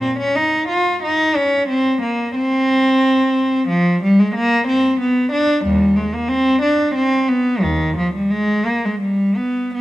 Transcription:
0.01 C4
0.19 C#4
0.35 D#4
0.68 F4
1.03 D#4
1.36 C#4
1.69 C4
2.01 A#3
2.35 C4
3.68 F3
4.03 G3
4.19 G#3
4.35 A#3
4.67 C4
5.00 B3
5.32 D4
5.64 D#2 G3
5.96 G#3
6.14 A#3
6.28 C4
6.62 D4
6.95 C4
7.28 B3
7.61 D#2 D#3
7.97 F3
8.14 G3
8.30 G#3
8.66 A#3
8.85 G#3
9.01 G3
9.37 B3
9.74 B3

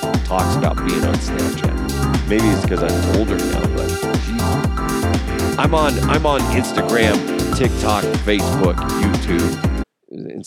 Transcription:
Already playing: G4 F6
0.02 A3 C4 E4 A4, closed hi-hat, high conga, shaker
0.14 kick, snare, closed hi-hat, shaker
0.27 closed hi-hat, shaker
0.39 F2 A3 C4 E4 G4, open hi-hat, high conga, shaker
0.52 D3, closed hi-hat, low conga, shaker
0.64 F1, kick, closed hi-hat, shaker
0.77 F1 A3 C4 E4 G4, closed hi-hat, high conga, high woodblock, shaker
0.89 open hi-hat, shaker
1.02 F2 A3 C4 E4 C5, closed hi-hat, low conga, shaker
1.14 kick, snare, closed hi-hat, high conga, shaker
1.27 F2 A3 C4 E4 G4, closed hi-hat, shaker
1.39 F2, open hi-hat, shaker
1.53 closed hi-hat, high conga, shaker
1.64 C#2 G#3 C4 D#4 F4, kick, closed hi-hat, shaker
1.77 closed hi-hat, shaker
1.89 open hi-hat, shaker
2.02 G#3 C4 D#4 G#4, closed hi-hat, high conga, shaker
2.14 kick, snare, closed hi-hat, shaker
2.28 closed hi-hat, shaker
2.39 A#1 A3 C4 D4 F4, snare, open hi-hat, shaker
2.52 G2, closed hi-hat, low conga, shaker
2.64 A#1, kick, closed hi-hat, shaker
2.77 A3 C4 D4 F4, closed hi-hat, high conga, high woodblock, shaker
2.89 F2, open hi-hat, shaker
3.01 A3 C4 D4 A4, open hi-hat, shaker
3.14 kick, snare, high conga, shaker
3.27 F2 A3 C4 D4 F4, closed hi-hat, shaker
3.39 A#1, open hi-hat, low conga, shaker
3.52 A#1, closed hi-hat, high conga, low conga, shaker
3.64 F2 A3 C4 E4 G4, kick, closed hi-hat, shaker
3.78 open hi-hat, shaker
3.89 open hi-hat, shaker
4.02 A3 C4 E4 A4, closed hi-hat, high conga, shaker
4.14 kick, snare, closed hi-hat, shaker
4.27 closed hi-hat, shaker
4.39 F2 A3 C4 E4 G4, open hi-hat, high conga, shaker
4.52 D3, closed hi-hat, low conga, shaker
4.64 F1, kick, closed hi-hat, shaker
4.77 F1 A3 C4 E4 G4, closed hi-hat, high conga, high woodblock, shaker
4.89 open hi-hat, shaker
5.02 F2 A3 C4 E4 C5, closed hi-hat, low conga, shaker
5.14 kick, snare, closed hi-hat, high conga, shaker
5.27 F2 A3 C4 E4 G4, closed hi-hat, shaker
5.39 F2, open hi-hat, shaker
5.52 closed hi-hat, high conga, shaker
5.64 C#2 G#3 C4 D#4 F4, kick, closed hi-hat, shaker
5.77 open hi-hat, shaker
5.89 open hi-hat, shaker
6.02 G#3 C4 D#4 G#4, closed hi-hat, high conga, shaker
6.14 kick, snare, closed hi-hat, shaker
6.27 closed hi-hat, shaker
6.39 A#1 A3 C4 D4 F4, snare, open hi-hat, shaker
6.52 G2, closed hi-hat, low conga, shaker
6.64 closed hi-hat, shaker
6.77 A3 C4 D4 F4, closed hi-hat, high conga, high woodblock, shaker
6.89 open hi-hat, shaker
7.02 F2 A3 C4 D4 A4, open hi-hat, shaker
7.14 snare, closed hi-hat, high conga, shaker
7.27 A3 C4 D4 F4, closed hi-hat, shaker
7.39 A#1, open hi-hat, low conga, shaker
7.51 A#1, closed hi-hat, high conga, low conga, high woodblock, shaker
7.63 F2 A3 C4 E4 G4 F6, kick, closed hi-hat, crash, shaker
7.77 open hi-hat, shaker
7.89 open hi-hat, shaker
8.02 A3 C4 E4 A4, closed hi-hat, high conga, shaker
8.14 kick, snare, closed hi-hat, shaker
8.27 closed hi-hat, shaker
8.39 F2 A3 C4 E4 G4, open hi-hat, shaker
8.52 D3, closed hi-hat, low conga, shaker
8.64 F1, kick, closed hi-hat, shaker
8.77 F1 A3 C4 E4 G4, closed hi-hat, high conga, high woodblock, shaker
8.89 open hi-hat, shaker
9.02 F2 A3 C4 E4 C5, closed hi-hat, low conga, shaker
9.14 kick, snare, closed hi-hat, high conga, shaker
9.27 F2 A3 C4 E4 G4, closed hi-hat, shaker
9.39 F2, open hi-hat, shaker
9.52 closed hi-hat, high conga, shaker
9.64 C#2 G#3 C4 D#4 F4, kick, closed hi-hat, shaker
9.77 closed hi-hat, shaker

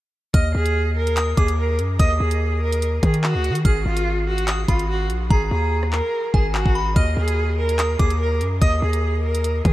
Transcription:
0.34 D#2 D#5 F6, kick, closed hi-hat
0.55 D#2 G#4
0.66 closed hi-hat
0.96 A#4
1.07 closed hi-hat
1.17 D#6, clap, closed hi-hat
1.37 D#2 G#4 D6, kick, closed hi-hat
1.48 closed hi-hat
1.58 A#4
1.79 F#2, closed hi-hat
1.99 D#2 D#5 D#6, kick, closed hi-hat
2.20 D#2 G#4
2.31 closed hi-hat
2.61 A#4
2.72 closed hi-hat
2.82 closed hi-hat
3.03 D#3 G#4, kick, closed hi-hat
3.14 closed hi-hat
3.24 F#4, clap
3.35 D2
3.44 closed hi-hat
3.50 D#3
3.55 closed hi-hat
3.65 G#1 G#4 F6, kick, closed hi-hat
3.86 G#1 F4
3.97 closed hi-hat
4.27 F#4
4.38 closed hi-hat
4.48 D#6, clap, closed hi-hat
4.68 G#1 F4 B5, kick, closed hi-hat
4.79 closed hi-hat
4.89 F#4
5.10 A#1, closed hi-hat
5.30 G#1 G#4 A#5, kick
5.51 D#2 G#4
5.83 cross-stick
5.92 A#4, clap
6.34 G#1 G#4 G#5, kick
6.54 F#4, clap
6.66 G#1, kick
6.75 B5
6.96 D#2 D#5 F6, kick, closed hi-hat
7.17 D#2 G#4
7.28 closed hi-hat
7.58 A#4
7.69 closed hi-hat
7.79 D#6, clap, closed hi-hat
7.99 D#2 G#4 D6, kick, closed hi-hat
8.10 closed hi-hat
8.20 A#4
8.41 F#2, closed hi-hat
8.62 D#2 D#5 D#6, kick, closed hi-hat
8.82 D#2 G#4
8.93 closed hi-hat
9.23 A#4
9.35 closed hi-hat
9.44 closed hi-hat
9.65 D#3 G#4, kick, closed hi-hat

